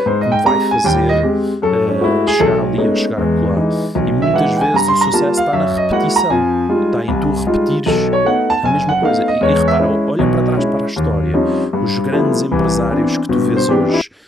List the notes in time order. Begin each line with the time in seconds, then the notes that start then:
0.06 G#2 C5
0.21 D#5
0.32 G5
0.45 G#3 C4 G4 A#5
0.71 G#5
0.84 D#2 G3 G5
1.09 D#5
1.23 G#3 C4 G4
1.62 F#2 A4
1.88 C#4
2.00 G#3 A3 E4 F#4
2.27 G#4
2.40 B1 A4
2.78 G#3 A3 B3 C#4 D#4
3.17 E2 G#3
3.57 E3 G#3 D#4
3.95 B1
4.22 E5
4.33 E3 G#3 D#4 F#5
4.57 G5
4.61 G#5
4.74 G2 A#5
4.88 C6
5.01 A#5
5.13 G3 A#3 F4 A5
5.37 F5
5.53 F#2 E5
5.77 D#5
5.91 G#3 A#3 E4 F#4 F#5
6.16 A#5
6.30 F2 F3 G#5
6.69 G3 G#3 D#4 F4
7.08 C2
7.47 G3 G#3 D#4 F4
7.86 B1 A4
8.13 C#5
8.25 A3 B3 D#4 F#5
8.50 A5
8.63 F#1 G#5
8.89 F#5
9.02 A3 B3 D#4 F5
9.28 D#5
9.41 E2 G#3 C#5
9.68 E5
9.79 G#3 C#4 E4
10.19 B1 B2
10.57 G#3 C#4 E4
10.96 D#2
11.34 F3 G3 C4 C#4 D#4
11.73 G2
12.12 F3 G3 A3 B3 E4
12.52 C2 E3
12.90 E3 B3 C4 D4
13.29 G1 B2
13.57 C5
13.69 E3 B3 C4 D4 G4
13.90 D#4
13.94 E4